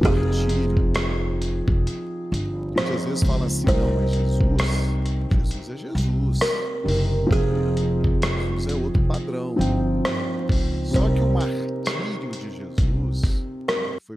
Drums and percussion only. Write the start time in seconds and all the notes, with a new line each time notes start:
0.03 kick, closed hi-hat
0.49 closed hi-hat
0.77 kick
0.94 cross-stick, closed hi-hat
1.42 closed hi-hat
1.68 kick
1.87 closed hi-hat
2.34 closed hi-hat
2.78 cross-stick, closed hi-hat
3.22 kick, open hi-hat
3.67 kick, closed hi-hat
4.13 closed hi-hat
4.41 kick
4.59 cross-stick, closed hi-hat
5.06 closed hi-hat
5.31 kick
5.51 closed hi-hat
5.98 closed hi-hat
6.41 cross-stick, closed hi-hat
6.88 open hi-hat
7.31 kick, closed hi-hat
7.77 closed hi-hat
8.04 kick
8.22 cross-stick, closed hi-hat
8.69 closed hi-hat
8.95 kick
9.14 closed hi-hat
9.61 closed hi-hat
10.05 cross-stick, closed hi-hat
10.49 kick, open hi-hat
10.94 kick, closed hi-hat
11.41 closed hi-hat
11.86 cross-stick, closed hi-hat
12.33 closed hi-hat
12.78 kick, closed hi-hat
13.24 kick, closed hi-hat
13.69 cross-stick, closed hi-hat